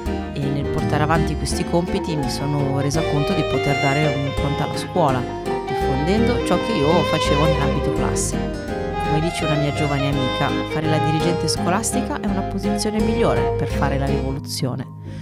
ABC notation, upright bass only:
X:1
M:4/4
L:1/8
Q:"Swing" 1/4=167
K:Cm
V:1 name="Upright bass" clef=bass
E,,4 B,,,2 C,,2 | D,,4 =A,,,4 | G,,,4 D,,4 | D,,4 G,,,4 |
C,,4 G,,,4 | C,,4 G,,,4 | [K:Fm] F,,,4 C,,4 | A,,,4 B,,,2 C,,2 |
D,,4 A,,,4 | G,,,4 C,,4 |]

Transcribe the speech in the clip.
e nel portare avanti questi compiti mi sono resa conto di poter dare un'impronta alla scuola, diffondendo ciò che io facevo nell'ambito classe. Come dice una mia giovane amica, fare la dirigente scolastica è una posizione migliore per fare la rivoluzione.